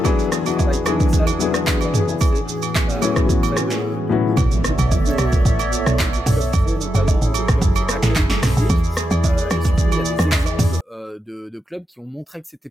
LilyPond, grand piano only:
\new Staff \with { instrumentName = "Grand piano" } { \time 4/4 \key b \dorian \tempo 4 = 111 << { r2. r16 <b' d''>16 <gis' b'>16 <e' gis'>16~ | <e' gis'>16 r2. r8. | r1 | r1 |
r1 | } \\ { <fis b d' e' gis'>8 r16 <fis b d' e' fis'>8 r16 <fis b d' e' gis'>8. r16 <fis b d' e' gis'>4. | r4. <a, fis b cis' e' gis'>4. r8 <a, fis b cis' e' fis'>8 | r1 | r1 |
r1 | } >> }